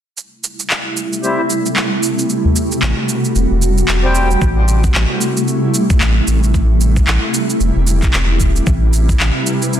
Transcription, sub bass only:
2.83 2.93 A1 loud
3.35 3.46 E1 medium
3.51 3.83 E1 medium
3.88 4.36 E1 medium
4.42 4.89 A1 medium
4.95 5.06 A1 loud
6.01 6.21 A1 loud
6.27 7.02 A1 medium
7.07 7.18 A1 loud
7.60 7.71 E1 medium
7.76 8.08 E1 medium
8.13 8.61 E1 medium
8.67 9.14 A1 medium
9.20 9.30 A1 loud

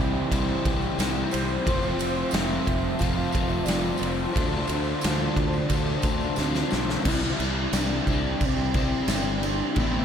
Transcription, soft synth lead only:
1.32 2.35 C5 loud
2.33 3.01 E5 loud
3.00 3.50 F5 loud
3.49 3.66 E5 medium
3.64 3.99 D5 medium
3.98 6.36 C5 medium
6.39 7.09 C4 loud
7.07 7.76 E4 loud
7.75 8.08 D4 loud
8.10 8.46 D4 loud
8.44 9.12 C4 loud
9.11 9.80 D4 loud
9.78 10.04 B3 loud

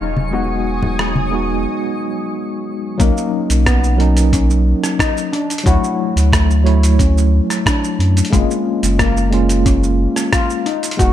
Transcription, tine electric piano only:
0.31 1.28 G#3 medium
0.31 1.29 B3 medium
0.31 1.29 D#4 medium
0.31 1.30 F#4 medium
1.31 1.65 G#3 medium
1.31 1.66 B3 medium
1.31 1.66 D#4 medium
1.31 1.67 F#4 medium
2.98 3.95 F#3 medium
2.98 3.95 A#3 medium
2.98 3.96 C#4 medium
2.98 3.96 D#4 loud
3.97 5.30 F#3 medium
3.97 5.31 C#4 medium
3.97 5.32 D#4 medium
3.97 5.30 A#4 medium
5.64 6.61 F#3 medium
5.64 6.62 A3 medium
5.64 6.63 E4 loud
5.64 6.62 C#5 medium
6.64 8.28 F#3 medium
6.64 8.28 A3 medium
6.64 8.29 E4 medium
6.64 8.29 C#5 medium
8.30 9.28 G#3 medium
8.30 9.28 A#3 medium
8.30 9.29 C#4 medium
8.30 9.29 F4 loud
9.30 10.63 G#3 medium
9.30 10.64 A#3 medium
9.30 10.64 C#4 medium
9.30 10.65 F4 medium
10.97 11.12 G#3 medium
10.97 11.12 B3 medium
10.97 11.12 D#4 medium
10.97 11.12 F#4 loud

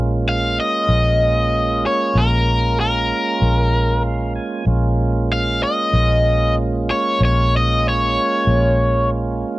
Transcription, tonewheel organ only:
0.00 4.63 G#3 medium
0.00 4.64 A#3 medium
0.00 4.65 C#4 medium
0.00 4.65 F4 medium
4.03 4.34 F5 medium
4.36 4.65 G#5 medium
4.64 9.59 G#3 medium
4.64 9.59 A#3 medium
4.64 9.59 C#4 medium
4.64 9.59 F4 medium

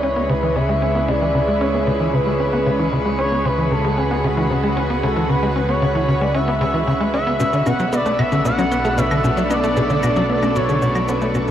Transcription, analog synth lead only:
0.03 0.31 C#5 loud
0.29 0.57 B4 loud
0.55 1.10 E5 loud
1.08 1.62 D5 loud
1.61 2.15 C#5 loud
2.14 2.39 B4 loud
2.40 2.89 B4 medium
3.19 3.47 C#5 loud
3.46 3.73 B4 loud
3.71 3.99 A4 loud
3.98 4.77 G#4 medium
5.04 5.28 A4 medium
5.30 5.71 B4 loud
5.69 6.23 C#5 loud
6.22 6.36 D5 loud
6.35 7.13 E5 loud
7.14 7.68 E5 loud
7.66 7.92 F#5 loud
7.93 8.17 D5 loud
8.19 8.43 E5 loud
8.45 8.99 F#5 loud
8.98 9.50 E5 loud
9.50 10.57 D5 loud
10.56 11.10 C#5 loud
11.08 11.48 B4 medium

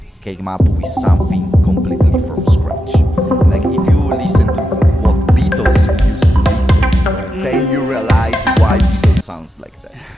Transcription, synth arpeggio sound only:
0.60 0.64 C4 medium
0.83 0.90 C5 medium
0.97 1.00 C4 medium
1.20 1.25 G3 medium
1.77 1.81 C4 medium
2.01 2.07 C5 medium
2.14 2.17 C4 medium
2.37 2.42 G3 medium
2.94 2.99 C4 medium
3.18 3.24 C5 medium
3.31 3.34 C4 loud
3.54 3.59 G3 medium
4.11 4.16 C4 medium
4.35 4.41 C5 medium
4.48 4.52 C4 medium
4.72 4.77 G3 medium
5.29 5.33 C4 medium
5.52 5.59 C5 medium
5.65 5.69 C4 loud
5.89 5.94 G3 medium
6.46 6.50 C4 medium
6.69 6.76 C5 medium
6.83 6.86 C4 loud
7.06 7.11 G3 medium
8.10 8.14 C4 medium
8.33 8.40 C5 medium
8.47 8.50 C4 loud
8.70 8.75 G3 medium

